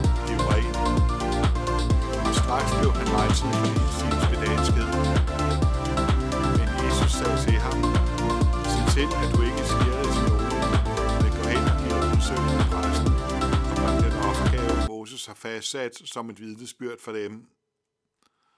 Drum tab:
CC |----------------|----------------|x---------------|----------------|
HH |xxoxxxoxxxoxxxo-|xxoxxxoxxxoxxxox|xxoxxxoxxxoxxxo-|xxoxxxoxxxoxxxo-|
TB |xx-xxx-xxx-xxx-x|xx-xxx-xxx-xxx-x|xx-xxx-xxx-xxx-x|xx-xxx-xxx-xxx-x|
CP |----x-------x---|----x-------x---|----x-------x---|----x------xx---|
SD |-------------r-r|--r-----ooooo-oo|-------------r-r|--------------r-|
BD |o---o---o---o---|o---o---o---o---|o---o---o---o---|o---o---o---o---|

CC |----------------|----------------|----------------|----------------|
HH |xxoxxxoxxxoxxxo-|xxoxxxoxxxoxxxox|xxoxxxoxxxoxxxo-|xxoxxxoxxxoxxxo-|
TB |xx-xxx-xxx-xxx-x|xx-xxx-xxx-xxx-x|xx-xxx-xxx-xxx-x|xx-xxx-xxx-xxx-x|
CP |----x-------x---|----x------xx---|----x-------x---|----x------xx---|
SD |-------------r-r|--------------r-|-------------r-r|--------------r-|
BD |o---o---o---o---|o---o---o---o---|o---o---o---o---|o---o---o---o---|